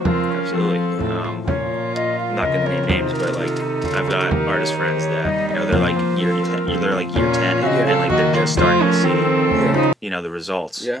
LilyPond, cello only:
\new Staff \with { instrumentName = "Cello" } { \clef bass \time 3/4 \key bes \minor \tempo 4 = 127 f4 f4 a,8 r8 | bes,2 des4 | c2 des4 | ees2 g4 |
f2 f8 r8 | bes,4 des4 ees4 | f4 ees4 des4 | }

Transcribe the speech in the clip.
absolutely. Yeah. Um, I'm not going to name names, but like I've got artist friends that you know they're like year ten, they're like year ten in, Yeah. and like they're just starting to see Yeah. you know the results, Yeah.